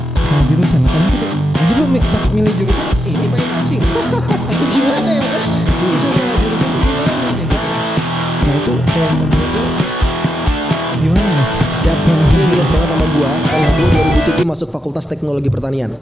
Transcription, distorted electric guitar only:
0.00 0.15 E2 medium
0.00 0.15 B2 medium
0.16 0.38 E2 medium
0.16 0.38 B2 medium
0.16 0.38 E3 medium
0.40 0.61 E2 medium
0.40 0.61 B2 medium
0.62 0.83 E2 medium
0.62 0.84 B2 medium
0.85 1.07 E2 loud
0.85 1.08 B2 loud
0.85 1.08 E3 loud
1.07 1.30 G2 loud
1.07 1.30 D3 loud
1.07 1.31 G3 loud
1.32 1.53 G2 medium
1.32 1.53 D3 medium
1.54 1.76 A#2 medium
1.54 1.77 F3 medium
1.54 1.77 A#3 loud
1.78 1.99 A#2 medium
1.78 1.99 F3 medium
2.00 2.22 E2 medium
2.00 2.23 B2 medium
2.00 2.23 E3 medium
2.23 2.44 E2 medium
2.23 2.45 B2 medium
2.46 2.67 E2 medium
2.46 2.67 B2 medium
2.68 2.90 E2 loud
2.68 2.91 B2 medium
2.68 2.91 E3 loud
2.91 3.13 E2 medium
2.91 3.13 B2 medium
3.15 3.36 E2 medium
3.15 3.36 B2 medium
3.37 3.59 E2 medium
3.37 3.60 B2 medium
3.37 3.60 E3 loud
3.60 3.80 E2 medium
3.60 3.81 B2 medium
3.81 4.03 E2 medium
3.81 4.03 B2 medium
3.81 4.06 E3 loud
4.04 4.26 E2 medium
4.04 4.27 B2 medium
4.28 4.50 E2 medium
4.28 4.50 B2 medium
4.51 4.74 E2 medium
4.51 4.74 B2 loud
4.51 4.75 E3 loud
4.75 4.96 D3 medium
4.75 4.96 A3 medium
4.75 4.98 D4 loud
4.97 5.19 D3 medium
4.97 5.19 A3 medium
5.20 5.43 A2 medium
5.20 5.43 E3 medium
5.20 5.44 A3 loud
5.45 5.65 A2 medium
5.45 5.66 E3 medium
5.66 6.12 E2 medium
5.66 6.10 B2 loud
5.66 6.11 E3 loud
6.11 6.34 B2 medium
6.11 6.35 F#3 medium
6.11 6.36 B3 loud
6.34 6.80 E2 loud
6.34 6.81 B2 loud
6.34 6.81 E3 loud
6.81 7.04 D3 medium
6.81 7.04 A3 loud
6.81 7.05 D4 medium
7.06 7.27 E2 medium
7.06 7.28 B2 medium
7.06 7.29 E3 loud
7.28 7.46 E2 medium
7.28 7.50 B2 medium
7.50 7.95 A2 medium
7.50 7.95 E3 loud
7.50 7.96 A3 medium
7.97 8.40 E2 medium
7.97 8.42 B2 loud
7.97 8.43 E3 medium
8.41 8.64 G2 loud
8.41 8.64 D3 loud
8.41 8.65 G3 loud
8.66 8.84 E2 medium
8.66 8.84 B2 medium
8.87 9.09 A2 medium
8.87 9.10 E3 loud
8.87 9.11 A3 loud
9.10 9.29 E2 medium
9.10 9.29 B2 medium
9.31 9.77 E2 medium
9.31 9.76 B2 loud
9.31 9.78 E3 medium
9.77 10.00 B2 medium
9.77 10.01 F#3 medium
9.77 10.02 B3 loud
10.01 10.47 E2 loud
10.01 10.45 B2 loud
10.01 10.46 E3 loud
10.45 10.69 D3 medium
10.45 10.70 A3 medium
10.45 10.70 D4 loud
10.69 10.91 E2 medium
10.69 10.91 B2 medium
10.69 10.93 E3 medium
10.92 11.11 E2 medium
10.92 11.11 B2 medium
11.16 11.61 A2 loud
11.16 11.62 E3 medium
11.16 11.62 A3 loud
11.62 11.83 E2 medium
11.62 11.85 B2 loud
11.62 11.84 E3 medium
11.84 12.29 G2 loud
11.84 12.29 D3 loud
11.84 12.30 G3 loud
12.29 12.52 E3 loud
12.29 12.53 B3 medium
12.29 12.54 E4 medium
12.52 12.74 E2 medium
12.52 12.75 B2 medium
12.52 12.76 E3 loud
12.74 12.97 G2 medium
12.74 12.99 D3 loud
12.74 12.99 G3 medium
12.98 13.44 E2 medium
12.98 13.42 B2 loud
12.98 13.44 E3 loud
13.44 13.66 B2 medium
13.44 13.67 F#3 medium
13.44 13.68 B3 loud
13.67 14.13 E2 medium
13.67 14.13 B2 medium
13.67 14.14 E3 loud
14.14 14.36 D3 medium
14.14 14.37 A3 loud
14.14 14.38 D4 loud
14.37 14.44 E2 medium
14.37 14.44 B2 loud
14.37 14.44 E3 loud

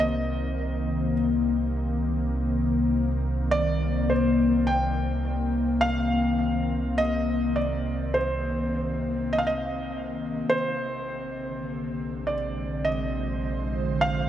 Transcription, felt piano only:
0.00 1.14 D#5 medium
3.51 4.11 D5 loud
4.10 4.69 C5 medium
4.67 5.86 G5 medium
5.81 7.01 F5 loud
6.98 7.58 D#5 loud
7.56 8.16 D5 medium
8.14 9.35 C5 medium
9.33 9.40 D#5 medium
9.38 9.46 F5 medium
9.47 10.54 D#5 medium
10.50 12.32 C5 medium
12.27 12.87 D5 medium
12.85 14.05 D#5 medium
14.01 14.29 F5 medium

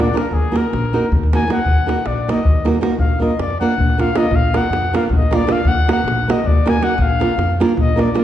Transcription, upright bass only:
0.00 0.12 A#1 loud
0.31 0.56 D#2 medium
0.73 0.97 A#1 medium
1.12 1.44 D#2 medium
1.65 1.90 D#2 loud
2.06 2.30 A#1 medium
2.46 2.79 D#2 medium
2.98 3.23 A#1 medium
3.39 3.63 F2 medium
3.77 4.10 A#1 medium
4.31 4.56 A#1 loud
4.70 4.95 F2 medium
5.09 5.43 A#1 medium
5.64 5.89 D#2 medium
6.04 6.29 A#1 loud
6.44 6.77 D#2 medium
6.98 7.22 A#1 loud
7.37 7.62 F2 loud
7.77 8.10 A#1 loud

